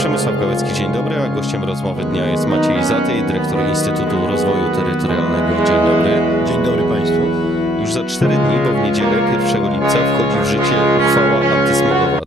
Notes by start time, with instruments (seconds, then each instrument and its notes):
Already playing: tuba F1, pipe organ C#3 G#3 C#4 F4, trombone section F3, trumpet section F4, french horn section G#4
0.38 french horn section F4
0.79 french horn section D#4
1.16 french horn section C#4
1.95 tuba D#2, pipe organ D#3 F#3 B3 F#4, trombone section G#3, french horn section B3, trumpet section F#4 B4
2.49 trombone section D#4
2.75 trombone section C#4
3.36 trombone section B3
3.52 trombone section B3, french horn section D#4
4.05 trombone section G#3
4.31 trombone section B3, french horn section G#4
4.70 french horn section F#4
5.08 tuba E2, pipe organ E3, trombone section G#3, french horn section E4
6.64 french horn section G#4
7.43 french horn section E4
8.19 tuba C#2, timpani C#3, pipe organ F3 G#3 C#4 F4, trombone section G#3, french horn section F4, trumpet section F4 C#5
8.74 trombone section C#4
9.00 trombone section A#3
9.62 trombone section G#3
9.77 trombone section G#3, french horn section C#4, trumpet section F4 C#5
10.32 trombone section F3
10.56 trombone section G#3, french horn section F4, trumpet section F4 C#5
10.98 trombone section C#4
11.37 pipe organ F3 G#3 C#4 F4, trombone section C#4, trumpet section F4 C#5
11.91 trombone section F#4
12.16 french horn section G#4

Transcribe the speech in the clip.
Przemysław Gałecki, dzień dobry, a gościem rozmowy dnia jest Maciej Zatej, dyrektor Instytutu Rozwoju Terytorialnego. Dzień dobry. Dzień dobry Państwu. Już za cztery dni, bo w niedzielę 1 lipca wchodzi w życie uchwała antysmogowa.